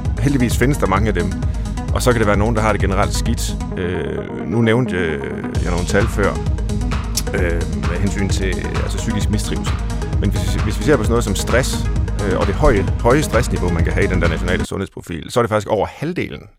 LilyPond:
<<
  \new Staff \with { instrumentName = "Synth arpeggio sound" } { \time 4/4 \key gis \minor \tempo 4 = 131 gis16 gis16 ais16 gis16 gis16 ais16 ais16 gis'16 dis'16 gis16 gis16 b16 gis16 ais16 gis16 b16 | gis16 gis16 ais16 gis16 gis16 ais16 ais16 gis'16 dis'16 gis16 gis16 b16 gis16 ais16 gis16 b16 | gis16 gis16 ais16 gis16 gis16 ais16 ais16 gis'16 dis'16 gis16 gis16 b16 gis16 ais16 gis16 b16 | gis16 gis16 ais16 gis16 gis16 ais16 ais16 gis'16 dis'16 gis16 gis16 b16 gis16 ais16 gis16 b16 |
gis16 gis16 ais16 gis16 gis16 ais16 ais16 gis'16 dis'16 gis16 gis16 b16 gis16 ais16 gis16 b16 | gis16 gis16 ais16 gis16 gis16 ais16 ais16 gis'16 dis'16 gis16 gis16 b16 gis16 ais16 gis16 b16 | gis16 gis16 ais16 gis16 gis16 ais16 ais16 gis'16 dis'16 gis16 gis16 b16 gis16 ais16 gis16 b16 | gis16 gis16 ais16 gis16 gis16 ais16 ais16 gis'16 dis'16 gis16 gis16 b16 gis16 ais16 gis16 b16 | }
  \new Staff \with { instrumentName = "Synth drone" } { \clef bass \time 4/4 \key gis \minor <gis, gis>1~ | <gis, gis>1 | r1 | <gis, gis>1~ |
<gis, gis>1~ | <gis, gis>1~ | <gis, gis>1~ | <gis, gis>1 | }
  \new Staff \with { instrumentName = "808-style bass" } { \clef bass \time 4/4 \key gis \minor r16 gis,,16 gis,,16 gis,,16 r16 gis,,16 gis,,16 gis,,16 r16 gis,,16 gis,,16 gis,,16 r16 gis,,16 gis,,16 gis,,16 | r16 gis,,16 gis,,16 gis,,16 r16 gis,,16 gis,,16 gis,,16 r16 gis,,16 gis,,16 gis,,16 r16 gis,,16 gis,,16 gis,,16 | r1 | r16 gis,,16 gis,,16 gis,,16 r16 gis,,16 gis,,16 gis,,16 r16 gis,,16 gis,,16 gis,,16 r16 gis,,16 gis,,16 gis,,16 |
r16 gis,,16 gis,,16 gis,,16 r16 gis,,16 gis,,16 gis,,16 r16 gis,,16 gis,,16 gis,,16 r16 gis,,16 gis,,16 gis,,16 | r16 gis,,16 gis,,16 gis,,16 r16 gis,,16 gis,,16 gis,,16 r16 gis,,16 gis,,16 gis,,16 r16 gis,,16 gis,,16 gis,,16 | r16 gis,,16 gis,,16 gis,,16 r16 gis,,16 gis,,16 gis,,16 r16 gis,,16 gis,,16 gis,,16 r16 gis,,16 gis,,16 gis,,16 | r16 gis,,16 gis,,16 gis,,16 r16 gis,,16 gis,,16 gis,,16 r16 gis,,16 gis,,16 gis,,16 r16 gis,,16 gis,,16 gis,,16 | }
  \new DrumStaff \with { instrumentName = "Drums" } \drummode { \time 4/4 <hh bd>16 hh16 hho16 hh16 <hh bd>16 hh16 hho16 hh16 <hh bd>16 hh16 hho16 hh16 <hh bd>16 hh16 hho16 hh16 | <hh bd>16 hh16 hho16 hh16 <hh bd>16 hh16 hho16 hh16 <hh bd>16 hh16 <hho bd>16 hh16 <hh bd>16 hh16 hho16 hh16 | r4 r4 r4 r4 | <cymc hh bd cymr ss>16 hh16 <hho cymr>16 <hh ss>16 <hc hh bd cymr>16 hh16 <hho cymr ss>16 hh16 <hh bd cymr>16 <hh ss>16 <hho bd cymr>16 hh16 <hc hh bd cymr ss>16 hh16 <hho cymr>16 <hh ss>16 |
<hh bd cymr>16 hh16 <hho cymr ss>16 hh16 <hc hh bd cymr>16 <hh ss>16 <hho cymr>16 hh16 <hh bd cymr ss>16 hh16 <hho cymr>16 <hh ss>16 <hc hh bd cymr>16 hh16 <hho cymr ss>16 hh16 | <hh bd cymr>16 <hh ss>16 <hho cymr>16 hh16 <hc hh bd cymr ss>16 hh16 <hho cymr>16 <hh ss>16 <hh bd cymr>16 hh16 <hho bd cymr ss>16 hh16 <hc hh bd cymr>16 <hh ss>16 <hho cymr>16 hh16 | <hh bd cymr ss>16 hh16 <hho cymr>16 <hh ss>16 <hc hh bd cymr>16 hh16 <hho bd cymr ss>16 hh16 <hh bd cymr>16 <hh ss>16 <hho cymr>16 hh16 <hc hh bd cymr ss>16 hh16 <hho cymr>16 <hh ss>16 | <hh bd cymr ss>16 hh16 <hho cymr>16 <hh ss>16 <hc hh bd cymr>16 hh16 <hho cymr ss>16 hh16 <hh bd cymr>16 <hh ss>16 <hho bd cymr>16 hh16 <hc hh bd cymr ss>16 hh16 <hho cymr>16 <hh ss>16 | }
>>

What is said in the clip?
heldigvis findes der mange af dem. Og så kan det være nogen, der har det generelt skidt. Øh, nu nævnte øh, jeg nogle tal før, øh, med hensyn til altså, psykisk mistrivsel. Men hvis, hvis vi ser på sådan noget som stress, øh, og det høje, høje stressniveau, man kan have i den der nationale sundhedsprofil, så er det faktisk over halvdelen